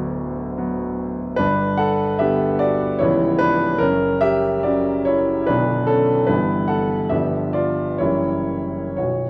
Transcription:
0.00 1.35 D1 medium
0.00 1.35 D2 medium
0.00 0.54 F#3 soft
0.00 0.55 B3 soft
0.00 0.94 F#4 medium
0.00 0.97 D5 medium
0.58 1.35 F#3 soft
0.58 1.35 B3 soft
1.36 2.98 G1 soft
1.36 2.98 G2 medium
1.36 1.77 D4 medium
1.36 1.79 B4 medium
1.77 2.18 A4 medium
1.77 2.20 F#5 medium
2.19 2.98 D3 soft
2.19 2.98 G3 soft
2.19 2.98 B3 soft
2.19 2.58 G4 medium
2.19 2.61 E5 medium
2.59 2.98 F#4 medium
2.59 3.00 D5 medium
2.99 3.79 C#1 medium
2.99 3.79 C#2 medium
2.99 3.78 E3 soft
2.99 3.78 G3 soft
2.99 3.78 B3 soft
2.99 3.38 E4 medium
2.99 3.40 C#5 medium
3.38 3.78 D4 medium
3.38 3.80 B4 medium
3.78 5.45 F#1 soft
3.78 5.45 F#2 medium
3.78 4.19 C#4 medium
3.78 4.21 A#4 medium
4.21 4.62 G4 medium
4.21 4.64 E5 loud
4.63 5.45 C#3 soft
4.63 5.46 F#3 soft
4.63 5.46 C#4 soft
4.63 5.04 F#4 medium
4.63 5.07 D5 medium
5.05 5.46 E4 medium
5.05 5.48 C#5 medium
5.47 6.28 B0 soft
5.47 6.28 B1 medium
5.47 6.26 D3 soft
5.47 6.26 F#3 soft
5.47 6.27 B3 soft
5.47 5.86 D4 medium
5.47 5.89 B4 medium
5.87 6.26 C#4 medium
5.87 6.29 A4 medium
6.27 7.09 G1 soft
6.27 7.09 G2 soft
6.27 7.07 E3 soft
6.27 7.08 G3 soft
6.27 7.08 B3 soft
6.27 6.67 E4 medium
6.27 6.69 B4 medium
6.68 7.08 A4 medium
6.68 7.11 F#5 medium
7.09 7.99 G1 soft
7.09 7.99 G2 soft
7.09 7.97 F3 soft
7.09 7.98 G3 soft
7.09 7.98 B3 soft
7.09 7.52 G4 soft
7.09 7.54 E5 medium
7.53 7.98 F4 medium
7.53 8.00 D5 medium
7.98 8.97 F#1 soft
7.98 8.96 F#2 soft
7.98 8.95 E3 soft
7.98 8.96 G3 soft
7.98 8.96 A#3 soft
7.98 8.95 E4 medium
7.98 8.95 C#5 medium
8.97 9.29 B0 soft
8.97 9.29 B1 soft
8.97 9.29 F#4 soft
8.97 9.29 C#5 medium

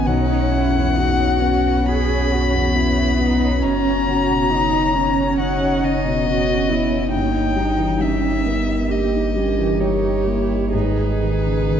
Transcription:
0.00 0.10 C#3 soft
0.00 0.10 D#3 soft
0.00 0.10 D#5 soft
0.06 3.65 B1 medium
0.06 1.83 B1 medium
0.06 3.58 B3 medium
0.06 0.97 C#4 medium
0.06 0.53 D#4 medium
0.06 3.58 F#4 medium
0.06 3.62 C#5 medium
0.06 1.88 F#5 loud
0.31 0.65 C#5 medium
0.51 0.87 F#2 soft
0.51 0.97 E4 medium
0.75 0.97 E2 soft
0.95 1.33 F#2 soft
0.95 1.42 D#4 medium
0.95 1.90 F#4 medium
1.20 1.56 C#5 soft
1.40 1.78 B3 medium
1.40 2.77 C#4 medium
1.64 2.00 C#5 medium
1.86 2.22 F#2 soft
1.86 2.34 G#4 medium
1.86 3.64 B5 loud
2.08 2.44 C#5 medium
2.31 2.66 F#2 soft
2.31 2.77 F#4 medium
2.53 2.75 E2 soft
2.75 3.10 F#2 soft
2.75 3.61 B3 medium
2.75 3.23 E4 medium
2.96 3.32 C#5 soft
3.19 3.54 B3 medium
3.19 3.63 D#4 medium
3.41 3.63 C#5 soft
3.62 7.14 F#1 medium
3.62 5.34 F#2 medium
3.62 4.51 C#4 medium
3.62 4.09 C#4 medium
3.62 7.13 C#4 medium
3.62 7.09 F#4 medium
3.62 7.09 C#5 medium
3.62 5.37 A#5 loud
3.85 4.20 C#5 medium
4.07 4.42 C#3 soft
4.07 4.52 F#4 medium
4.29 4.51 B2 soft
4.50 4.85 C#3 medium
4.50 4.96 D#4 medium
4.50 4.97 D#4 medium
4.73 5.07 C#5 soft
4.94 5.29 C#4 medium
4.94 6.26 C#4 medium
4.94 5.40 C#4 medium
5.17 5.51 C#5 soft
5.38 5.73 C#3 soft
5.38 6.27 D#4 medium
5.38 5.85 F#5 medium
5.60 5.95 C#5 soft
5.82 6.17 C#3 soft
5.82 7.11 D#5 loud
6.05 6.26 B2 soft
6.26 6.61 C#3 soft
6.26 6.70 C#4 medium
6.26 6.70 F#4 medium
6.50 6.83 C#5 soft
6.69 7.11 B3 medium
6.69 7.05 C#4 soft
6.69 7.12 E4 medium
6.91 7.12 C#5 soft
7.12 10.74 G1 medium
7.12 8.86 G2 medium
7.12 7.58 A#3 medium
7.12 8.92 D#4 medium
7.12 10.74 G4 medium
7.12 10.74 A#4 medium
7.12 8.02 G5 medium
7.12 10.74 G5 medium
7.35 7.69 D#5 soft
7.56 7.91 G3 soft
7.56 8.01 D#4 medium
7.77 8.00 E3 soft
7.99 8.35 G3 soft
7.99 8.47 C#4 medium
7.99 8.93 E5 medium
8.22 8.58 G5 soft
8.45 8.92 B3 medium
8.45 8.81 A#4 soft
8.69 9.04 D#5 soft
8.90 10.70 G2 soft
8.90 9.37 A#3 medium
8.90 9.35 G4 medium
8.90 9.82 D#5 medium
9.12 9.48 D#4 soft
9.36 9.72 G3 soft
9.36 9.81 C#4 medium
9.36 10.71 G4 medium
9.58 9.81 E3 soft
9.80 10.17 G3 soft
9.80 10.28 D#4 soft
9.80 10.74 C#5 medium
10.05 10.41 D#5 soft
10.26 10.64 A#3 soft
10.26 10.73 E4 medium
10.51 10.74 D#5 soft
10.72 11.79 G#1 medium
10.72 11.79 G#2 medium
10.72 11.79 B3 medium
10.72 11.79 D#4 medium
10.72 11.79 F#4 soft
10.72 11.79 G#4 soft
10.72 11.79 B4 medium
10.72 11.79 D#5 medium
10.97 11.35 D#5 soft
11.22 11.59 D#3 soft
11.46 11.69 C#3 soft
11.70 11.79 D#3 soft

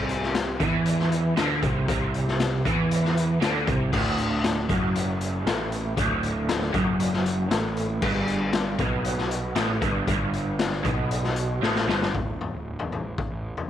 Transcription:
0.00 0.56 C2 medium
0.00 0.59 C3 loud
0.09 closed hi-hat medium
0.23 snare soft
0.35 snare loud
0.35 closed hi-hat medium
0.60 1.33 E2 loud
0.60 1.36 E3 medium
0.60 kick loud
0.60 closed hi-hat medium
0.86 closed hi-hat medium
0.99 snare soft
1.12 closed hi-hat medium
1.36 1.60 D2 medium
1.36 1.61 D3 loud
1.36 snare loud
1.36 closed hi-hat loud
1.63 1.86 C2 medium
1.63 1.87 C3 medium
1.63 kick loud
1.63 closed hi-hat medium
1.88 2.61 C2 medium
1.88 2.64 C3 loud
1.88 kick loud
1.88 closed hi-hat loud
2.14 closed hi-hat medium
2.27 snare soft
2.40 snare loud
2.40 closed hi-hat loud
2.65 3.38 E2 loud
2.65 3.40 E3 medium
2.65 kick loud
2.65 closed hi-hat medium
2.91 closed hi-hat medium
3.04 snare soft
3.17 closed hi-hat medium
3.41 3.65 D2 medium
3.41 3.66 D3 loud
3.41 snare loud
3.41 closed hi-hat loud
3.67 3.91 C2 medium
3.67 3.92 C3 loud
3.67 kick loud
3.67 closed hi-hat medium
3.93 4.65 D1 medium
3.93 4.69 D2 loud
3.93 kick loud
3.93 crash loud
4.18 closed hi-hat medium
4.44 snare loud
4.44 closed hi-hat loud
4.69 5.42 F#1 medium
4.69 5.46 F#2 loud
4.69 kick loud
4.69 closed hi-hat medium
4.95 closed hi-hat medium
5.21 closed hi-hat medium
5.46 5.94 A1 loud
5.46 5.97 A2 loud
5.46 snare loud
5.46 closed hi-hat loud
5.72 closed hi-hat medium
5.97 6.70 D1 medium
5.97 6.73 D2 loud
5.97 kick loud
5.97 closed hi-hat loud
6.23 closed hi-hat medium
6.49 snare loud
6.49 closed hi-hat loud
6.61 snare soft
6.74 7.47 F#1 loud
6.74 7.51 F#2 loud
6.74 kick loud
6.74 closed hi-hat medium
7.00 closed hi-hat loud
7.13 snare soft
7.26 closed hi-hat medium
7.51 7.99 A1 loud
7.51 8.02 A2 loud
7.51 snare loud
7.51 closed hi-hat loud
7.77 closed hi-hat medium
8.02 8.75 G1 medium
8.02 8.79 G2 loud
8.02 kick loud
8.02 crash loud
8.27 closed hi-hat medium
8.53 snare loud
8.53 closed hi-hat loud
8.78 9.52 B1 loud
8.78 9.55 B2 loud
8.78 kick loud
8.78 closed hi-hat medium
9.05 closed hi-hat loud
9.18 snare soft
9.31 closed hi-hat medium
9.56 9.80 A1 loud
9.56 9.81 A2 loud
9.56 snare loud
9.56 closed hi-hat medium
9.82 10.06 G1 medium
9.82 10.07 G2 loud
9.82 kick loud
9.82 closed hi-hat medium
10.08 10.81 G1 medium
10.08 10.84 G2 loud
10.08 kick loud
10.08 closed hi-hat medium
10.33 closed hi-hat medium
10.59 snare loud
10.59 closed hi-hat loud
10.72 snare soft
10.85 11.58 B1 loud
10.85 11.61 B2 loud
10.85 kick loud
10.85 closed hi-hat medium
11.11 closed hi-hat loud
11.23 snare soft
11.36 closed hi-hat medium
11.62 11.86 A1 loud
11.62 11.87 A2 loud
11.62 snare medium
11.75 snare medium
11.87 12.11 G1 medium
11.87 12.13 G2 loud
11.87 snare medium
12.02 snare medium
12.15 12.36 D1 medium
12.15 kick loud
12.15 floor tom medium
12.41 floor tom medium
12.52 12.85 D1 medium
12.79 floor tom medium
12.91 13.13 A1 medium
12.91 floor tom medium
13.18 kick medium
13.18 floor tom medium
13.31 13.52 A1 medium
13.57 floor tom medium

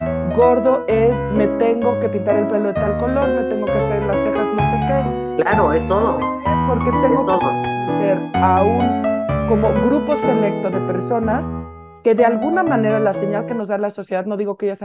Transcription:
0.00 0.41 E2 medium
0.06 0.28 C#5 medium
0.30 0.43 D#5 medium
0.42 0.76 B3 soft
0.42 0.77 E4 soft
0.42 0.66 E5 medium
0.66 0.80 B4 medium
0.90 1.35 C#2 medium
1.12 1.36 B4 medium
1.36 1.70 G#3 soft
1.36 1.70 C#4 soft
1.36 1.71 E4 soft
1.36 1.80 C#5 medium
1.82 2.32 G#2 soft
1.82 2.29 C#5 medium
2.29 2.63 G#3 soft
2.29 2.64 C#4 soft
2.29 2.64 E4 soft
2.29 2.76 E5 medium
2.75 3.21 D#2 medium
2.75 3.18 D#5 medium
3.22 3.55 C4 soft
3.22 3.56 F#4 soft
3.22 3.68 C5 medium
3.67 4.12 C#2 medium
3.67 3.79 C#5 medium
3.79 4.02 A4 medium
4.01 4.13 B4 medium
4.13 4.47 C#4 medium
4.13 4.47 E4 medium
4.13 4.34 C#5 medium
4.35 4.57 G#4 medium
4.58 5.04 D2 medium
4.58 4.80 G#5 loud
4.82 5.52 F#5 medium
5.05 5.39 B3 soft
5.05 5.40 F#4 medium
5.52 5.98 D#2 medium
5.52 6.23 A5 loud
6.00 6.34 C4 medium
6.00 6.34 D#4 medium
6.22 6.46 C6 loud
6.46 6.92 E2 medium
6.46 6.67 B5 loud
6.81 6.93 C#6 medium
6.93 7.27 E3 medium
6.93 7.27 B3 medium
6.93 7.28 D4 medium
6.93 7.28 B5 loud
7.29 7.41 A5 medium
7.41 7.90 B2 medium
7.41 7.62 G#5 loud
7.64 8.35 G#5 loud
7.88 8.21 E3 medium
7.88 8.22 B3 medium
7.88 8.22 D4 medium
8.34 8.80 F#2 medium
8.34 8.48 F#5 loud
8.57 8.78 G#5 medium
8.80 9.15 A3 medium
8.80 9.16 C#4 medium
8.80 8.95 F#5 loud
9.04 9.28 E5 medium
9.29 9.75 D2 medium
9.29 9.65 D5 medium
9.64 9.76 C#5 medium
9.76 10.11 A3 soft
9.76 10.11 B3 medium
9.76 10.09 B4 medium
10.12 10.21 A4 medium
10.22 10.58 E3 medium
10.22 10.64 G#3 soft
10.22 10.63 B3 soft
10.22 10.69 A4 medium
10.73 11.08 B2 medium
10.73 11.96 G#4 medium
11.22 11.57 E2 medium
12.18 12.53 A3 soft
12.18 12.40 E5 medium
12.42 12.55 F#5 medium
12.53 12.66 D5 soft
12.67 13.01 C#3 soft
12.67 12.81 E5 medium
12.90 13.04 D5 medium
13.14 13.48 E3 soft
13.14 13.46 C#5 medium
13.50 13.61 B4 medium

